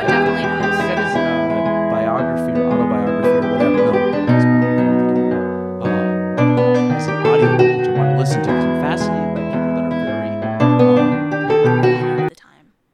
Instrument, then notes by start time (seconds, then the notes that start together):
steel-string acoustic guitar
0.06 E2 G#3 E4 G4
0.26 E4
0.42 G#3 G4
0.60 G#3 G4
0.80 E4
0.96 G#3 G4
1.12 E2 E4
1.50 G#3
1.65 G#3
2.18 E2
2.55 B3
2.71 G#3
3.07 E4
3.23 E2 B4
3.42 G4
3.58 B3 D4
3.74 G#3 B4
3.93 G4
4.12 B3 D4
4.27 B2 D#4
4.62 B3
4.78 F#3
5.15 B3
5.31 F#2
5.85 F#3 D#4
6.37 B2 D4
6.57 B3
6.74 D4
6.90 D#3
7.08 G4
7.25 A4
7.41 B2 G4
7.59 F#4
7.79 D#3
7.95 C#3
8.31 D#3
8.47 E2 G#3 E4
8.85 E4
9.00 G#3
9.36 E4
9.53 E2
9.91 E4
10.07 G#2
10.42 A2
10.60 B2 D4
10.79 B3
10.96 D#3 D4
11.11 D#3
11.31 G4
11.48 D#3 A4
11.63 B2 G4
11.83 F#4
12.00 D#3
12.18 D#3